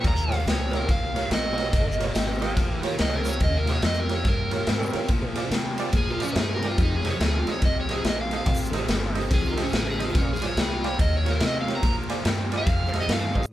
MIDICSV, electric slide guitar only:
0, 0, Header, 1, 2, 480
1, 0, Start_track
1, 0, Tempo, 420463
1, 58, Time_signature, 4, 2, 24, 8
1, 15364, End_track
2, 0, Start_track
2, 0, Title_t, "Electric slide guitar"
2, 0, Program_c, 0, 29
2, 86, Note_on_c, 0, 82, 96
2, 387, Note_off_c, 0, 82, 0
2, 387, Note_on_c, 0, 77, 89
2, 546, Note_off_c, 0, 77, 0
2, 557, Note_on_c, 0, 73, 94
2, 842, Note_off_c, 0, 73, 0
2, 868, Note_on_c, 0, 70, 84
2, 1027, Note_off_c, 0, 70, 0
2, 1034, Note_on_c, 0, 77, 87
2, 1493, Note_off_c, 0, 77, 0
2, 1516, Note_on_c, 0, 75, 91
2, 2905, Note_off_c, 0, 75, 0
2, 3441, Note_on_c, 0, 75, 95
2, 3586, Note_off_c, 0, 75, 0
2, 3603, Note_on_c, 0, 70, 93
2, 3747, Note_off_c, 0, 70, 0
2, 3758, Note_on_c, 0, 73, 84
2, 3905, Note_off_c, 0, 73, 0
2, 3923, Note_on_c, 0, 75, 113
2, 4068, Note_off_c, 0, 75, 0
2, 4080, Note_on_c, 0, 70, 92
2, 4226, Note_off_c, 0, 70, 0
2, 4236, Note_on_c, 0, 73, 87
2, 4384, Note_off_c, 0, 73, 0
2, 4406, Note_on_c, 0, 75, 85
2, 4549, Note_off_c, 0, 75, 0
2, 4564, Note_on_c, 0, 70, 91
2, 4708, Note_off_c, 0, 70, 0
2, 4737, Note_on_c, 0, 73, 86
2, 4875, Note_off_c, 0, 73, 0
2, 4890, Note_on_c, 0, 70, 101
2, 5807, Note_off_c, 0, 70, 0
2, 6812, Note_on_c, 0, 68, 98
2, 6953, Note_off_c, 0, 68, 0
2, 6972, Note_on_c, 0, 65, 92
2, 7112, Note_off_c, 0, 65, 0
2, 7124, Note_on_c, 0, 61, 89
2, 7268, Note_off_c, 0, 61, 0
2, 7304, Note_on_c, 0, 68, 91
2, 7439, Note_off_c, 0, 68, 0
2, 7469, Note_on_c, 0, 70, 102
2, 7602, Note_off_c, 0, 70, 0
2, 7633, Note_on_c, 0, 65, 80
2, 7764, Note_off_c, 0, 65, 0
2, 7789, Note_on_c, 0, 63, 97
2, 7922, Note_off_c, 0, 63, 0
2, 7943, Note_on_c, 0, 68, 100
2, 8078, Note_off_c, 0, 68, 0
2, 8109, Note_on_c, 0, 73, 83
2, 8241, Note_off_c, 0, 73, 0
2, 8276, Note_on_c, 0, 68, 99
2, 8405, Note_off_c, 0, 68, 0
2, 8430, Note_on_c, 0, 65, 83
2, 8562, Note_off_c, 0, 65, 0
2, 8579, Note_on_c, 0, 73, 90
2, 8716, Note_off_c, 0, 73, 0
2, 8737, Note_on_c, 0, 75, 90
2, 8875, Note_off_c, 0, 75, 0
2, 8910, Note_on_c, 0, 73, 88
2, 9042, Note_off_c, 0, 73, 0
2, 9056, Note_on_c, 0, 68, 83
2, 9195, Note_off_c, 0, 68, 0
2, 9235, Note_on_c, 0, 75, 86
2, 9365, Note_off_c, 0, 75, 0
2, 9372, Note_on_c, 0, 77, 85
2, 9513, Note_off_c, 0, 77, 0
2, 9546, Note_on_c, 0, 77, 95
2, 9778, Note_off_c, 0, 77, 0
2, 10660, Note_on_c, 0, 68, 100
2, 10797, Note_off_c, 0, 68, 0
2, 10809, Note_on_c, 0, 65, 78
2, 10951, Note_off_c, 0, 65, 0
2, 10997, Note_on_c, 0, 61, 83
2, 11125, Note_off_c, 0, 61, 0
2, 11139, Note_on_c, 0, 68, 92
2, 11276, Note_off_c, 0, 68, 0
2, 11304, Note_on_c, 0, 68, 87
2, 11439, Note_off_c, 0, 68, 0
2, 11466, Note_on_c, 0, 65, 85
2, 11600, Note_off_c, 0, 65, 0
2, 11618, Note_on_c, 0, 61, 103
2, 11755, Note_off_c, 0, 61, 0
2, 11794, Note_on_c, 0, 68, 95
2, 11924, Note_off_c, 0, 68, 0
2, 11937, Note_on_c, 0, 73, 85
2, 12075, Note_off_c, 0, 73, 0
2, 12099, Note_on_c, 0, 68, 91
2, 12236, Note_off_c, 0, 68, 0
2, 12254, Note_on_c, 0, 65, 88
2, 12394, Note_off_c, 0, 65, 0
2, 12408, Note_on_c, 0, 73, 94
2, 12550, Note_off_c, 0, 73, 0
2, 12570, Note_on_c, 0, 75, 93
2, 12711, Note_off_c, 0, 75, 0
2, 12749, Note_on_c, 0, 73, 91
2, 12881, Note_off_c, 0, 73, 0
2, 12907, Note_on_c, 0, 70, 97
2, 13040, Note_off_c, 0, 70, 0
2, 13080, Note_on_c, 0, 75, 91
2, 13207, Note_off_c, 0, 75, 0
2, 13252, Note_on_c, 0, 77, 81
2, 13373, Note_off_c, 0, 77, 0
2, 13415, Note_on_c, 0, 82, 96
2, 13632, Note_off_c, 0, 82, 0
2, 14357, Note_on_c, 0, 77, 115
2, 14794, Note_off_c, 0, 77, 0
2, 14843, Note_on_c, 0, 75, 96
2, 14967, Note_off_c, 0, 75, 0
2, 14985, Note_on_c, 0, 77, 99
2, 15364, Note_off_c, 0, 77, 0
2, 15364, End_track
0, 0, End_of_file